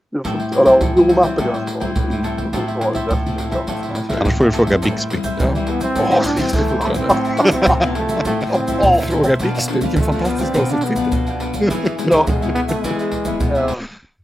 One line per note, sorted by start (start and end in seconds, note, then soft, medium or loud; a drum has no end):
0.24 0.80 A2 soft
0.24 0.42 G3 soft
0.24 0.42 C4 soft
0.24 0.43 E4 medium
0.24 0.37 A4 medium
0.24 0.38 C5 medium
0.24 0.38 E5 medium
0.24 0.38 G5 medium
0.24 pandeiro medium
0.24 surdo medium
0.39 0.51 C5 soft
0.39 0.51 E5 soft
0.39 0.52 G5 soft
0.39 pandeiro soft
0.52 0.91 G3 soft
0.52 0.91 C4 soft
0.52 0.92 E4 medium
0.52 muted cavaquinho stroke soft
0.52 pandeiro medium
0.66 0.79 A2 medium
0.66 0.81 C5 medium
0.66 0.80 E5 medium
0.66 0.80 G5 medium
0.66 pandeiro soft
0.66 surdo soft
0.81 1.18 A2 medium
0.81 1.36 E3 soft
0.81 1.08 A4 soft
0.81 1.08 C5 soft
0.81 1.09 E5 soft
0.81 1.10 G5 soft
0.81 pandeiro medium
0.81 surdo medium
0.97 1.35 G3 medium
0.97 1.35 C4 soft
0.97 1.35 E4 medium
0.97 pandeiro soft
1.09 1.23 A4 soft
1.09 1.23 C5 soft
1.09 1.24 E5 soft
1.09 1.22 G5 soft
1.09 pandeiro medium
1.23 1.36 E3 medium
1.23 1.39 C5 soft
1.23 1.38 E5 medium
1.23 1.37 G5 medium
1.23 pandeiro soft
1.23 surdo soft
1.38 1.94 A2 soft
1.38 1.66 G3 soft
1.38 1.67 C4 soft
1.38 1.67 E4 medium
1.38 1.53 A4 medium
1.38 1.53 C5 medium
1.38 1.54 E5 medium
1.38 1.53 G5 medium
1.38 pandeiro medium
1.38 surdo medium
1.54 1.66 C5 soft
1.54 1.67 E5 soft
1.54 1.67 G5 soft
1.54 pandeiro soft
1.67 muted cavaquinho stroke soft
1.67 pandeiro medium
1.80 2.20 G3 medium
1.80 2.20 C4 soft
1.80 2.20 E4 medium
1.80 2.10 C5 soft
1.80 2.09 E5 soft
1.80 2.09 G5 medium
1.80 pandeiro medium
1.80 surdo soft
1.95 2.44 A2 medium
1.95 2.51 E3 soft
1.95 pandeiro medium
1.95 surdo medium
2.11 2.23 C5 soft
2.11 2.24 E5 soft
2.11 2.24 G5 soft
2.11 pandeiro soft
2.23 2.42 G3 soft
2.23 2.43 C4 soft
2.23 2.43 E4 soft
2.23 2.38 A4 medium
2.23 2.38 C5 medium
2.23 2.38 E5 medium
2.23 2.36 G5 medium
2.23 pandeiro medium
2.37 2.53 C5 soft
2.37 2.52 E5 soft
2.37 2.52 G5 soft
2.37 pandeiro soft
2.37 surdo soft
2.53 3.08 A2 soft
2.53 2.71 F3 soft
2.53 2.71 C4 medium
2.53 2.71 E4 soft
2.53 2.67 F4 medium
2.53 2.67 A4 medium
2.53 2.67 C5 medium
2.53 2.66 E5 medium
2.53 pandeiro medium
2.53 surdo soft
2.67 2.81 A4 soft
2.67 2.81 C5 soft
2.67 2.81 E5 soft
2.67 pandeiro soft
2.81 3.09 F3 soft
2.81 3.09 C4 soft
2.81 3.09 E4 medium
2.81 muted cavaquinho stroke soft
2.81 pandeiro medium
2.93 3.07 A2 medium
2.93 3.10 A4 soft
2.93 3.10 C5 medium
2.93 3.09 E5 medium
2.93 pandeiro soft
2.93 surdo soft
3.10 3.66 A2 soft
3.10 3.37 F4 soft
3.10 3.38 A4 soft
3.10 3.39 C5 soft
3.10 3.40 E5 soft
3.10 pandeiro medium
3.10 surdo medium
3.26 3.64 F3 medium
3.26 3.64 C4 soft
3.26 3.64 E4 medium
3.26 pandeiro soft
3.38 3.52 F4 soft
3.38 3.52 A4 soft
3.38 3.51 C5 soft
3.38 3.50 E5 soft
3.38 pandeiro medium
3.51 3.65 C3 medium
3.51 3.67 A4 soft
3.51 3.67 C5 soft
3.51 3.66 E5 medium
3.51 pandeiro medium
3.51 surdo soft
3.67 4.23 A2 soft
3.67 4.07 F3 soft
3.67 4.08 C4 soft
3.67 4.07 E4 medium
3.67 3.81 F4 medium
3.67 3.82 A4 medium
3.67 3.82 C5 medium
3.67 3.81 E5 medium
3.67 pandeiro medium
3.67 surdo soft
3.83 3.95 A4 soft
3.83 3.95 C5 soft
3.83 3.96 E5 soft
3.83 pandeiro soft
3.95 muted cavaquinho stroke soft
3.95 pandeiro medium
4.09 4.49 F3 medium
4.09 4.49 C4 medium
4.09 4.50 E4 medium
4.09 4.39 A4 soft
4.09 4.38 C5 soft
4.09 4.38 E5 medium
4.09 pandeiro medium
4.09 surdo soft
4.25 4.80 A2 soft
4.25 pandeiro medium
4.25 surdo medium
4.40 4.52 A4 soft
4.40 4.52 C5 soft
4.40 4.53 E5 soft
4.40 pandeiro soft
4.52 4.81 F3 soft
4.52 4.81 C4 soft
4.52 4.81 E4 soft
4.52 4.66 F4 medium
4.52 4.67 A4 medium
4.52 4.66 C5 medium
4.52 4.65 E5 medium
4.52 pandeiro medium
4.66 4.81 A4 soft
4.66 4.81 C5 soft
4.66 4.81 E5 soft
4.66 pandeiro medium
4.66 surdo soft
4.82 5.38 A2 soft
4.82 5.00 G3 soft
4.82 5.00 C4 soft
4.82 5.01 E4 soft
4.82 4.96 A4 medium
4.82 4.96 C5 medium
4.82 4.96 E5 medium
4.82 4.96 G5 medium
4.82 pandeiro medium
4.82 shaker medium
4.82 surdo soft
4.97 5.10 C5 soft
4.97 5.10 E5 soft
4.97 5.10 G5 soft
4.97 pandeiro soft
4.97 shaker soft
5.10 5.39 G3 soft
5.10 5.39 C4 soft
5.10 5.39 E4 medium
5.10 muted cavaquinho stroke soft
5.10 pandeiro medium
5.24 5.54 C5 soft
5.24 5.53 E5 medium
5.24 5.52 G5 medium
5.24 pandeiro medium
5.24 shaker medium
5.24 surdo soft
5.40 5.95 E3 soft
5.40 5.70 G3 medium
5.40 pandeiro medium
5.40 shaker medium
5.40 surdo medium
5.55 5.94 G3 soft
5.55 5.94 C4 medium
5.55 5.94 E4 medium
5.55 5.68 C5 soft
5.55 5.69 E5 soft
5.55 5.68 G5 soft
5.55 pandeiro soft
5.55 shaker soft
5.67 5.82 B3 medium
5.67 5.82 A4 soft
5.67 5.82 C5 soft
5.67 5.82 E5 soft
5.67 5.80 G5 soft
5.67 pandeiro medium
5.81 6.23 C4 medium
5.81 5.96 C5 soft
5.81 5.96 E5 medium
5.81 5.95 G5 medium
5.81 pandeiro medium
5.81 shaker medium
5.81 surdo soft
5.96 6.53 A2 soft
5.96 6.37 G3 soft
5.96 6.11 A4 medium
5.96 6.11 C5 medium
5.96 6.11 E5 medium
5.96 pandeiro medium
5.96 shaker medium
5.96 surdo soft
6.00 6.37 C4 soft
6.00 6.37 E4 medium
6.00 6.12 G5 medium
6.11 6.26 E5 soft
6.11 6.26 G5 soft
6.11 pandeiro soft
6.11 shaker soft
6.15 6.26 C5 soft
6.24 6.40 D4 medium
6.24 muted cavaquinho stroke soft
6.24 pandeiro medium
6.24 shaker medium
6.24 surdo soft
6.37 6.78 G3 medium
6.37 6.54 C4 medium
6.37 6.79 C4 medium
6.37 6.68 C5 soft
6.37 6.68 E5 medium
6.37 6.67 G5 medium
6.37 pandeiro medium
6.37 shaker medium
6.37 surdo soft
6.41 6.79 E4 medium
6.53 7.10 E3 medium
6.53 6.81 A3 medium
6.53 pandeiro medium
6.53 shaker medium
6.53 surdo medium
6.68 6.83 C5 soft
6.68 6.83 E5 medium
6.68 6.82 G5 medium
6.68 pandeiro soft
6.68 shaker soft
6.81 7.02 G3 soft
6.81 6.97 A3 medium
6.81 7.02 C4 soft
6.81 7.02 E4 medium
6.81 6.96 A4 soft
6.81 6.97 C5 soft
6.81 6.96 E5 medium
6.81 pandeiro medium
6.85 6.95 G5 medium
6.94 7.39 C4 medium
6.94 7.11 C5 soft
6.94 7.11 E5 soft
6.94 7.10 G5 soft
6.94 pandeiro soft
6.94 shaker medium
6.94 surdo soft
7.09 7.67 A2 soft
7.09 7.29 F3 soft
7.09 7.29 C4 soft
7.09 7.25 F4 medium
7.09 7.25 A4 medium
7.09 7.26 C5 medium
7.09 pandeiro medium
7.09 shaker medium
7.09 surdo medium
7.14 7.30 E4 soft
7.14 7.24 E5 medium
7.25 7.38 A4 soft
7.25 7.39 C5 soft
7.25 7.39 E5 soft
7.25 pandeiro soft
7.25 shaker soft
7.37 7.67 F3 medium
7.37 7.67 C4 soft
7.37 7.53 D4 medium
7.37 7.67 E4 medium
7.37 muted cavaquinho stroke soft
7.37 pandeiro medium
7.51 7.86 C4 medium
7.51 7.82 A4 medium
7.51 7.82 C5 medium
7.51 7.81 E5 medium
7.51 pandeiro medium
7.51 shaker medium
7.51 surdo soft
7.67 8.24 A2 soft
7.67 8.18 C3 medium
7.67 pandeiro medium
7.67 shaker medium
7.67 surdo medium
7.82 8.22 F3 medium
7.82 7.97 B3 medium
7.82 8.22 C4 medium
7.82 8.22 E4 medium
7.82 7.97 A4 soft
7.82 7.97 C5 soft
7.82 7.97 E5 soft
7.82 pandeiro soft
7.82 shaker soft
7.95 8.24 A3 medium
7.95 8.10 F4 soft
7.95 8.11 A4 soft
7.95 8.11 C5 soft
7.95 8.09 E5 soft
7.95 pandeiro medium
8.09 8.25 A4 soft
8.09 8.25 C5 medium
8.09 8.24 E5 medium
8.09 pandeiro medium
8.09 shaker medium
8.09 surdo soft
8.25 8.81 A2 medium
8.25 8.65 F3 soft
8.25 8.40 A3 medium
8.25 8.66 C4 soft
8.25 8.66 E4 medium
8.25 8.39 F4 medium
8.25 8.40 A4 medium
8.25 8.40 C5 medium
8.25 8.40 E5 medium
8.25 pandeiro medium
8.25 shaker medium
8.25 surdo medium
8.41 8.54 A4 soft
8.41 8.54 C5 soft
8.41 8.54 E5 soft
8.41 pandeiro soft
8.41 shaker soft
8.54 9.08 C4 medium
8.54 muted cavaquinho stroke soft
8.54 pandeiro medium
8.68 9.08 F3 medium
8.68 9.08 C4 medium
8.68 9.08 E4 medium
8.68 8.97 A4 medium
8.68 8.97 C5 medium
8.68 8.96 E5 medium
8.68 pandeiro medium
8.68 shaker medium
8.68 surdo soft
8.83 9.32 A#2 medium
8.83 pandeiro medium
8.83 shaker medium
8.83 surdo medium
8.98 9.11 A4 soft
8.98 9.12 C5 medium
8.98 9.12 E5 medium
8.98 pandeiro soft
8.98 shaker soft
9.10 9.31 F3 medium
9.10 9.31 C4 medium
9.10 9.31 E4 soft
9.10 9.25 F4 soft
9.10 9.26 A4 soft
9.10 9.26 C5 medium
9.10 9.24 E5 soft
9.10 pandeiro medium
9.10 shaker medium
9.24 9.40 C5 soft
9.24 9.39 E5 soft
9.24 pandeiro medium
9.24 shaker medium
9.24 surdo soft
9.28 9.41 A4 soft
9.40 9.96 B2 soft
9.40 9.58 F3 soft
9.40 9.59 B3 soft
9.40 9.54 D4 medium
9.40 9.59 D4 medium
9.40 9.55 B4 medium
9.40 pandeiro medium
9.40 shaker medium
9.40 surdo soft
9.44 9.55 D5 medium
9.44 9.56 F5 medium
9.55 9.70 D5 soft
9.55 9.69 F5 soft
9.55 pandeiro soft
9.55 shaker soft
9.59 9.69 B4 soft
9.68 9.96 F3 medium
9.68 9.96 B3 medium
9.68 9.96 D4 medium
9.68 muted cavaquinho stroke soft
9.68 pandeiro medium
9.81 10.12 D5 medium
9.81 10.11 F5 medium
9.81 pandeiro medium
9.81 shaker medium
9.81 surdo soft
9.86 10.12 B4 medium
9.96 10.47 F3 medium
9.96 10.26 A3 medium
9.96 pandeiro medium
9.96 shaker medium
9.96 surdo loud
10.12 10.51 F3 medium
10.12 10.51 B3 medium
10.12 10.51 D4 medium
10.12 10.27 D5 soft
10.12 10.26 F5 soft
10.12 pandeiro soft
10.12 shaker soft
10.16 10.27 B4 soft
10.25 10.41 B3 medium
10.25 10.40 D4 soft
10.25 10.41 B4 soft
10.25 10.41 D5 medium
10.25 pandeiro medium
10.25 shaker medium
10.30 10.40 F5 soft
10.38 10.72 C4 medium
10.38 10.55 D5 medium
10.38 10.54 F5 medium
10.38 pandeiro medium
10.38 shaker medium
10.38 surdo soft
10.43 10.55 B4 soft
10.54 11.09 B2 medium
10.54 10.82 F3 soft
10.54 10.82 B3 medium
10.54 10.82 D4 soft
10.54 10.69 D4 medium
10.54 pandeiro medium
10.54 shaker medium
10.54 surdo soft
10.58 10.70 B4 medium
10.58 10.70 D5 medium
10.58 10.69 F5 medium
10.69 10.85 D4 medium
10.69 10.83 B4 soft
10.69 10.84 D5 soft
10.69 10.83 F5 soft
10.69 pandeiro soft
10.69 shaker soft
10.81 11.41 B3 medium
10.81 muted cavaquinho stroke soft
10.81 pandeiro medium
10.95 11.35 F3 medium
10.95 11.36 B3 medium
10.95 11.36 D4 medium
10.95 11.26 B4 soft
10.95 11.26 D5 medium
10.95 11.25 F5 medium
10.95 pandeiro medium
10.95 shaker medium
10.95 surdo soft
11.12 11.67 B2 soft
11.12 pandeiro medium
11.12 shaker medium
11.12 surdo medium
11.27 11.39 B4 soft
11.27 11.40 D5 medium
11.27 11.40 F5 medium
11.27 pandeiro soft
11.27 shaker soft
11.39 11.67 F3 soft
11.39 11.67 B3 medium
11.39 11.54 D4 soft
11.39 11.67 D4 medium
11.39 11.54 B4 soft
11.39 11.54 D5 medium
11.39 11.53 F5 medium
11.39 pandeiro medium
11.54 11.69 B4 soft
11.54 11.69 D5 soft
11.54 11.68 F5 soft
11.54 pandeiro medium
11.54 shaker medium
11.54 surdo soft
11.69 12.25 E3 soft
11.69 11.87 G#3 soft
11.69 11.87 B3 soft
11.69 11.83 E4 medium
11.69 11.87 E4 medium
11.69 11.83 G#4 medium
11.69 11.84 B4 medium
11.69 11.84 E5 medium
11.69 pandeiro medium
11.69 shaker medium
11.69 surdo medium
11.85 11.97 G#4 soft
11.85 11.97 B4 soft
11.85 11.98 E5 soft
11.85 pandeiro soft
11.85 shaker soft
11.97 12.25 G#3 medium
11.97 12.26 B3 soft
11.97 12.26 E4 medium
11.97 muted cavaquinho stroke soft
11.97 pandeiro medium
11.97 shaker medium
12.10 12.40 G#4 soft
12.10 12.39 B4 medium
12.10 12.39 E5 medium
12.10 pandeiro medium
12.10 shaker medium
12.10 surdo soft
12.27 12.82 B2 medium
12.27 12.54 G#3 medium
12.27 pandeiro medium
12.27 shaker medium
12.27 surdo medium
12.41 12.80 G#3 medium
12.41 12.81 B3 medium
12.41 12.80 E4 medium
12.41 12.55 G#4 soft
12.41 12.55 B4 soft
12.41 12.54 E5 soft
12.41 pandeiro soft
12.41 shaker soft
12.55 12.61 B3 medium
12.55 12.69 E4 soft
12.55 12.69 G#4 soft
12.55 12.68 B4 soft
12.55 12.67 E5 soft
12.55 pandeiro medium
12.68 12.84 A3 medium
12.68 12.83 G#4 medium
12.68 12.83 B4 medium
12.68 12.82 E5 medium
12.68 pandeiro soft
12.68 shaker medium
12.68 surdo soft
12.83 13.39 E3 soft
12.83 13.69 G#3 medium
12.83 13.11 G#3 soft
12.83 13.11 B3 soft
12.83 12.97 E4 medium
12.83 13.12 E4 medium
12.83 12.98 G#4 medium
12.83 12.98 B4 medium
12.83 12.97 E5 medium
12.83 pandeiro medium
12.83 shaker medium
12.83 surdo soft
12.99 13.12 G#4 soft
12.99 13.12 B4 soft
12.99 13.12 E5 soft
12.99 pandeiro soft
12.99 shaker soft
13.12 muted cavaquinho stroke soft
13.12 pandeiro medium
13.12 surdo soft
13.25 13.65 G#3 medium
13.25 13.65 B3 medium
13.25 13.66 E4 medium
13.25 13.56 G#4 soft
13.25 13.55 B4 medium
13.25 13.54 E5 medium
13.25 pandeiro medium
13.25 shaker medium
13.25 surdo soft
13.40 13.74 B2 medium
13.40 pandeiro medium
13.40 shaker medium
13.40 surdo medium
13.55 13.69 G#4 soft
13.55 13.70 B4 medium
13.55 13.69 E5 medium
13.55 pandeiro soft
13.55 shaker soft
13.68 13.74 G#3 soft
13.68 13.74 B3 soft
13.68 13.74 E4 soft
13.68 13.74 G#4 soft
13.68 pandeiro medium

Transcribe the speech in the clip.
Du får, eller, jo, om Apple gör den så har du Siri. Mm. Och då, då har du definitivt, ja. Det- Annars får du fråga Bixby. Ja, finns Bixby fortfarande. Fråga Bixby, vilken fantastisk avsnittstitel. Ja. Vilk-